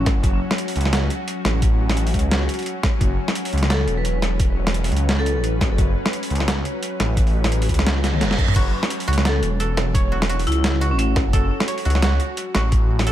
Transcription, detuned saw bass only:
Already playing: A1
0.16 F#1
0.75 C#2
1.45 A1
2.14 C#2
3.01 F#1
3.53 C#2
3.88 E1
4.91 C#2
5.36 A1
5.71 F#1
6.30 C#2
7.00 A1
7.69 C#2
8.21 F#1
8.38 F#2
8.56 F#1
9.08 C#2
9.43 E1
10.47 C#2
10.91 A1
11.26 F#1
11.85 C#2
12.55 A1

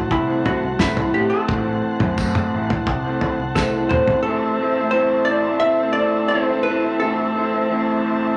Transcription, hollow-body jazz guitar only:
Already playing: F#4
0.12 E4
0.46 F#4
0.80 E4
1.14 G4
1.30 A4
3.55 A4
3.89 C5
4.23 A4
4.91 C5
5.25 D5
5.60 E5
5.93 D5
6.28 C5
6.63 B4
7.00 A4

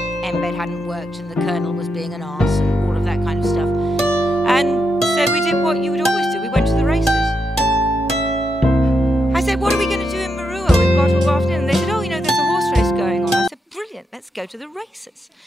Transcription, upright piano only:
Already playing: A1 A2 F3 D4 C5
0.32 F3 D4 C5
1.36 F3 D4 G4
2.40 G1 G2 G3 F4 A#4
3.42 G3 F4 A#4
4.46 G3 F4 D5
5.50 G3 F4 C#5
6.54 A1 A2 A3 G4 C#5
7.58 A3 G4 C#5
8.62 C2 C3 A#3 E4 C5
9.65 A#3 E4 C5
10.69 F1 F2 G3 F4 C5
11.73 G3 F4 C5
12.76 G3 F4 C5

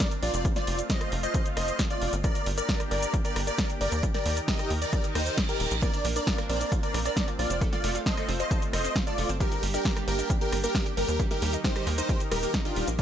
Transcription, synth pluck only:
5.82 A#3
5.94 D4
6.05 A#3
6.16 D4
6.27 F4
6.38 A#3
6.49 C4
6.61 D4
6.72 F4
6.94 A#3
7.05 C4
7.17 D4
7.28 F4
7.39 A#3
7.50 C4
7.61 A3
7.73 F4
7.84 A3
7.95 F4
8.06 A4
8.17 A3
8.29 C4
8.40 F4
8.51 A4
8.73 A3
8.85 C4
8.96 F4
9.07 A4
9.18 A3
9.29 C4
9.41 G3
9.52 D4
9.63 G3
9.74 D4
9.85 G4
9.96 G3
10.08 A#3
10.19 D4
10.30 G4
10.52 G3
10.64 A#3
10.75 D4
10.86 G4
10.97 G3
11.09 A#3
11.20 G3
11.31 D#4
11.42 G3
11.53 D#4
11.64 G4
11.76 G3
11.87 A#3
11.98 D#4
12.09 G4
12.32 G3
12.43 A#3
12.54 D#4
12.65 G4
12.77 G3
12.88 A#3

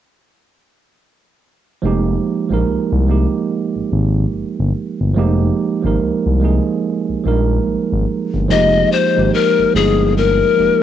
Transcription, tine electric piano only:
1.82 F3 G#3 A#3 D#4
1.86 G4
2.49 F3 G#3 A#3 D#4
2.54 A#4
3.07 F3 G#3 A#3 D#4
3.11 G4
5.15 F3 G#3 A#3 D#4
5.19 G4
5.82 F3 G#3 A#3 D#4
5.87 A#4
6.40 F3 G#3 A#3 D#4
6.45 G#4
7.24 F3 G3 A#3 D#4
7.28 G#3 A#4
8.48 F3 G#3 A#3 D#4
8.53 G4
9.15 F3 G#3 A#3 D#4
9.19 G4
9.73 F3 G#3 A#3 D#4
9.78 F4
10.56 F3 G#3 A#3 D#4
10.61 G4

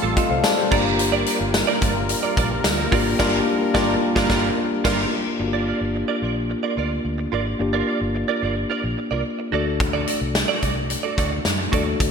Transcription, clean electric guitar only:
0.02 C4 F4 A4
0.16 C4 F4 A4
0.30 muted clean electric guitar stroke
0.58 muted clean electric guitar stroke
0.71 F4 A#4 D5
0.85 muted clean electric guitar stroke
0.99 muted clean electric guitar stroke
1.12 F4 A#4 D5
1.26 F4 A#4 D5
1.40 muted clean electric guitar stroke
1.54 muted clean electric guitar stroke
1.67 F4 A#4 D5
1.81 F4 A#4 D5
1.95 muted clean electric guitar stroke
2.09 muted clean electric guitar stroke
2.23 F4 A#4 D5
2.37 F4 A#4 D5
2.51 muted clean electric guitar stroke
2.78 muted clean electric guitar stroke
2.92 F4 A#4 D5
3.06 muted clean electric guitar stroke
3.19 F4 A#4 D5
3.74 F4 A#4 D5
4.15 F4 A#4 D5
4.29 F4 A#4 D5
4.84 F4 A#4 D5
5.39 muted clean electric guitar stroke
5.53 F4 A#4 D5
5.67 F4 A#4 D5
5.81 muted clean electric guitar stroke
5.95 muted clean electric guitar stroke
6.08 F4 A#4 D5
6.22 F4 A#4 D5
6.36 muted clean electric guitar stroke
6.50 muted clean electric guitar stroke
6.63 F4 A#4 D5
6.77 F4 A#4 D5
6.91 muted clean electric guitar stroke
7.18 muted clean electric guitar stroke
7.32 F4 A#4 D5
7.46 muted clean electric guitar stroke
7.59 muted clean electric guitar stroke
7.73 F4 A#4 D5
7.87 F4 A#4 D5
8.01 muted clean electric guitar stroke
8.15 muted clean electric guitar stroke
8.28 F4 A#4 D5
8.42 F4 A#4 D5
8.56 muted clean electric guitar stroke
8.70 F4 A#4 D5
8.84 muted clean electric guitar stroke
8.97 muted clean electric guitar stroke
9.11 F4 A#4 D5
9.39 muted clean electric guitar stroke
9.52 F#4 A4 D5
9.66 muted clean electric guitar stroke
9.80 muted clean electric guitar stroke
9.93 F#4 A4 D5
10.07 F#4 A4 D5
10.21 muted clean electric guitar stroke
10.35 muted clean electric guitar stroke
10.48 F#4 A4 D5
10.62 F#4 A4 D5
10.76 muted clean electric guitar stroke
10.90 muted clean electric guitar stroke
11.03 F#4 A4 D5
11.17 F#4 A4 D5
11.31 muted clean electric guitar stroke
11.58 muted clean electric guitar stroke
11.72 F#4 A4 D5
11.86 muted clean electric guitar stroke
11.99 muted clean electric guitar stroke

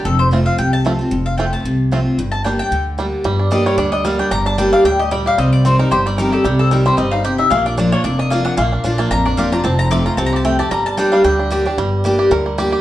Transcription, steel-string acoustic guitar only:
0.05 F2
0.31 F3 A3 C4 F4
0.58 C3
0.85 F3 A3 C4 F4
0.99 C4 F4
1.11 F2
1.38 F3 A3 C4 F4
1.65 C3
1.92 F3 A3 C4 F4
2.19 G2
2.45 G3 A#3 D4 G4
2.59 D4 G4
2.72 D3
2.98 G3 A#3 D4 G4
3.24 G2
3.51 G3 A#3 D4 G4
3.78 D3
4.05 G3 A#3 D4 G4
4.32 G2
4.58 G3 A#3 D4 G4
4.85 A2
5.11 A#2
5.38 C3
5.65 D#3 G3 C4 G4
5.92 G2
6.18 D#3 G3 C4 G4
6.45 C3
6.71 D#3 G3 C4 G4
6.86 C4 G4
6.98 G2
7.25 C3
7.51 A#2
7.77 F3 A#3 D4 F4
8.05 F2
8.31 F3 A#3 D4 F4
8.57 A#2
8.84 F3 A#3 D4 F4
9.12 F2
9.37 F3 A#3 D4 F4
9.52 D4 F4
9.64 F2
9.91 F3 A3 C4 F4
10.18 C3
10.45 F2
10.71 G2
10.97 G3 A#3 D4 G4
11.24 D3
11.50 G3 A#3 D4 G4
11.65 D4 G4
11.78 G2
12.04 G3 A#3 D4 G4
12.31 D3
12.58 G3 A#3 D4 G4

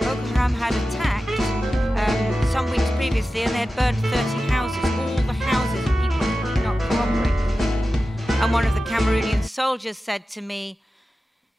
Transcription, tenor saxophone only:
Already playing: A3
1.27 A4
1.39 E4
1.61 C4
1.73 C4
1.95 A3
2.30 E3
4.03 A4
4.14 G4
4.26 E4
4.38 A4
4.50 G4
4.61 E4
4.72 E4
5.40 C#5
5.52 B4
5.75 A4
5.86 F#4
6.09 E4
6.20 C#4
6.43 B3
6.56 F#3
6.79 E3
6.90 D3
8.28 C5
8.50 A4
8.63 G4
8.85 C5
8.97 A4
9.20 A4

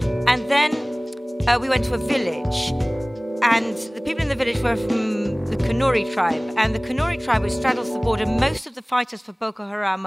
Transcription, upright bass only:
0.02 B1
1.76 D2
2.67 E1
2.81 A1
4.55 A1
5.25 F#1
5.60 B1
7.34 D2
8.25 E1
8.39 A1

